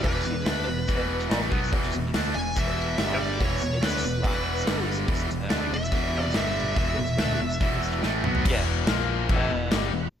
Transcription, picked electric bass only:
0.05 E1
0.25 E1
0.45 D2
0.67 E1
0.89 E1
1.31 A1
1.52 B1
1.72 E1
1.94 E1
2.14 D2
2.35 E1
2.57 E1
2.99 G1
3.41 E1
3.61 E1
3.83 D2
4.03 E1
4.24 E1
4.66 G1
5.08 E1
5.29 E1
5.51 D2
5.71 E1
5.92 E1
6.34 G1
6.77 E1
6.99 E1
7.19 D2
7.41 E1
7.60 E1
8.04 A1
8.25 B1
8.45 E1
8.88 A#1
9.29 A1
9.51 E1
9.72 G1
9.93 E1

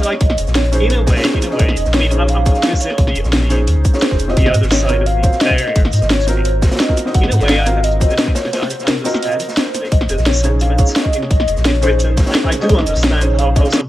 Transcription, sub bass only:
0.21 A#1
0.38 F1
0.47 A#1
1.60 A#1
1.77 F1
1.86 A#1
2.98 A#1
3.15 F1
3.25 A#1
3.68 D#2
3.76 C#2
4.11 F1
4.37 G#1
4.54 G#2
4.63 G#1
5.76 G#1
5.93 G#2
6.02 G#1
7.14 G#1
7.32 G#2
7.41 G#1
9.92 A#1
10.09 F1
10.18 A#1
11.31 A#1
11.48 F1
11.57 A#1
12.69 A#1
12.87 F1
12.96 A#1

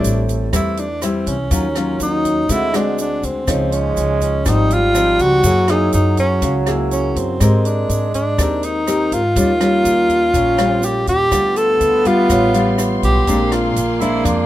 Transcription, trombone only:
Already playing: A3
1.52 F#3
2.50 G#3
3.48 G#3
4.46 G3
5.44 F#3
7.40 G#3
9.36 A#3
10.34 C#4
11.32 B3
13.28 A#3

